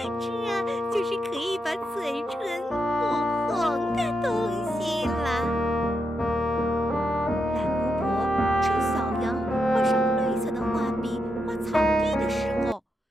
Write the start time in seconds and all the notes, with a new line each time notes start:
0.03 A#2 A#3
0.47 A#4 F5 C#6
0.92 A#4 F5 C#6
1.35 A#3 A#4 F5 C#6
1.81 A#4 F5 C#6
2.27 C4 A#4 F5 C#6
2.70 A#1 A#2 D4
3.10 F3 A#3 D4
3.50 F3 A#3 D4 F4
3.90 A#1 A#2
4.30 F3 G#3 D4
4.67 F3 G#3 D4 D#4
5.04 D#1 D#2 A#3
5.43 D#3 G3 A#3
5.83 D#3 G3 A#3
6.19 D#1 D#2 A#3
6.57 D#3 G3 A#3
6.91 D#3 G3 A#3 D4
7.27 D#1 D#2 D#4
7.64 D#3 G3 C4
8.01 D#3 G3 C4 G4
8.38 D#1 D#2
8.75 F3 A3 C4
9.11 F3 A3 C4 F4
9.48 D1 D2 C4
9.85 F3 A#3
10.22 F3 A#3
10.61 D1 D2 A#3
10.98 F3 A#3
11.36 F3 A#3
11.73 C#1 C#2 D#4
12.14 F3 A#3 C#4
12.56 F3 A#3 C#4